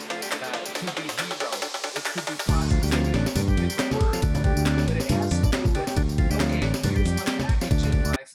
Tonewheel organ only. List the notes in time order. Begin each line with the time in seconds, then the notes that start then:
0.10 F3
0.23 G3
0.32 D3
0.53 F3
0.66 G3
0.75 D3
0.97 D3
1.19 D3
1.40 D3
1.62 D3
1.84 D3
2.06 D3
2.28 D3
2.49 D3
2.71 F3
2.84 G3
2.93 F3
3.15 D3
3.36 D3
3.48 G3
4.13 F3
4.23 D3
4.44 D3
5.31 D3
5.44 D4
5.75 D3
5.97 D3
6.19 F3
6.31 G3
6.40 F3
6.62 D3
6.84 D3
6.96 G3
7.61 F3
7.71 D3
7.93 D3